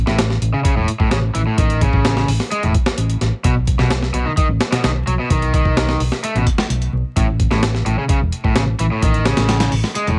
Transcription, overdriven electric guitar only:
0.07 0.16 A2 medium
0.54 0.59 C#3 medium
0.65 0.74 C#3 medium
0.77 0.88 A2 medium
1.00 1.09 A2 medium
1.11 1.17 C#3 medium
1.35 1.40 E3 medium
1.47 1.56 A2 medium
1.58 1.80 D#3 medium
1.82 2.27 C#3 medium
2.52 2.63 G#3 medium
2.63 2.72 A2 medium
3.45 3.53 B2 medium
3.80 3.88 B2 medium
4.14 4.25 B2 medium
4.26 4.31 D#3 medium
4.38 4.46 D#3 medium
4.72 4.81 B2 medium
4.84 4.89 D#3 medium
5.07 5.13 F#3 medium
5.19 5.28 B2 medium
5.31 5.53 D#3 medium
5.54 6.00 D#3 medium
6.24 6.35 A3 medium
6.36 6.44 B2 medium
7.17 7.26 A2 medium
7.52 7.60 A2 medium
7.86 7.97 A2 medium
7.98 8.04 C#3 medium
8.10 8.18 C#3 medium
8.45 8.53 A2 medium
8.56 8.62 C#3 medium
8.80 8.85 E3 medium
8.92 9.00 A2 medium
9.03 9.25 D#3 medium
9.26 9.71 C#3 medium
9.96 10.07 G#3 medium
10.07 10.16 A2 medium

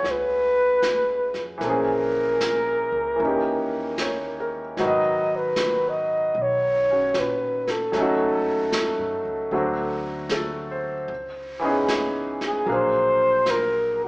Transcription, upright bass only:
0.03 1.30 C#2 medium
1.34 1.60 F2 medium
1.61 2.88 A#1 medium
2.92 3.17 C#2 medium
3.20 4.74 D#2 medium
4.77 6.31 G#1 medium
6.35 7.10 B1 medium
7.14 7.89 A#2 medium
7.93 8.94 D#2 medium
8.99 9.23 F#2 medium
9.25 9.49 C#2 medium
9.51 11.05 D2 medium
11.08 12.63 C#2 medium
12.66 14.07 A#1 medium

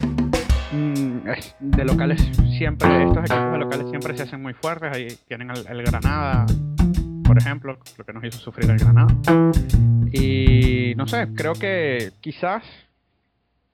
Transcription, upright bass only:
0.00 0.30 D2 medium
0.33 muted upright bass stroke soft
1.73 1.88 D3 medium
1.91 2.19 E3 medium
2.19 2.34 C3 medium
2.38 2.65 B2 medium
2.66 2.83 D2 soft
2.83 3.10 F2 medium
3.11 3.30 A2 medium
3.30 4.20 B2 medium
5.87 6.02 E2 medium
6.04 6.32 F2 medium
6.33 6.48 A2 medium
6.50 6.78 D3 medium
6.79 6.94 F3 medium
6.97 7.24 E3 medium
7.25 7.34 B2 medium
8.63 8.78 A2 medium
8.81 9.08 A#2 medium
9.09 9.27 D3 medium
9.27 9.55 E3 loud
9.56 9.71 C3 medium
9.73 10.01 A#2 medium
10.02 10.17 D2 soft
10.18 10.46 G2 medium
10.46 10.62 A#2 medium
10.64 11.97 A2 medium

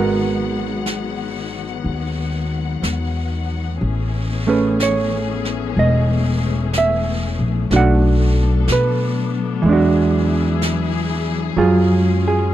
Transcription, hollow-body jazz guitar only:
0.00 3.81 G#3 soft
0.00 3.82 B3 soft
0.00 3.83 F#4 medium
0.00 3.84 A#4 medium
4.47 7.71 A3 soft
4.47 7.72 C#4 soft
4.47 7.72 G#4 soft
4.47 4.82 B4 soft
4.83 5.79 C#5 medium
5.79 6.71 D#5 medium
6.78 7.76 E5 medium
7.72 9.65 A3 soft
7.72 9.66 D4 medium
7.72 9.66 F#4 soft
7.76 8.67 F#5 medium
8.72 10.59 B4 medium
9.62 11.56 E3 medium
9.62 11.56 G#3 medium
9.69 11.60 D4 medium
9.69 11.58 F#4 medium
11.57 12.54 F#3 medium
11.57 12.54 F4 medium
11.57 12.26 G#4 medium
12.28 12.54 G#4 medium

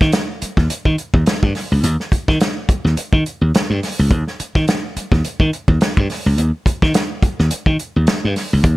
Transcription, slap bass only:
0.01 0.11 D#3 medium
0.42 muted slap bass stroke soft
0.57 0.67 D#2 medium
0.71 muted slap bass stroke soft
0.85 0.95 D#3 medium
1.14 1.24 D#2 medium
1.27 muted slap bass stroke soft
1.43 1.52 G2 medium
1.72 1.81 C#2 medium
1.83 1.96 D#2 loud
2.12 muted slap bass stroke soft
2.28 2.38 D#3 loud
2.69 muted slap bass stroke soft
2.85 2.94 D#2 medium
2.97 muted slap bass stroke soft
3.13 3.23 D#3 medium
3.41 3.51 D#2 medium
3.54 muted slap bass stroke soft
3.70 3.79 G2 medium
3.99 4.11 C#2 medium
4.11 4.23 D#2 loud
4.40 muted slap bass stroke medium
4.55 4.65 D#3 medium
4.96 muted slap bass stroke soft
5.12 5.21 D#2 medium
5.25 muted slap bass stroke soft
5.40 5.50 D#3 loud
5.68 5.78 D#2 medium
5.82 muted slap bass stroke soft
5.98 6.07 G2 medium
6.26 6.35 C#2 medium
6.39 6.50 D#2 loud
6.66 muted slap bass stroke soft
6.82 6.92 D#3 medium
7.23 muted slap bass stroke soft
7.39 7.49 D#2 medium
7.53 muted slap bass stroke soft
7.66 7.76 D#3 medium
7.96 8.05 D#2 medium
8.24 8.34 G2 medium
8.53 8.62 C#2 medium
8.64 8.76 D#2 loud

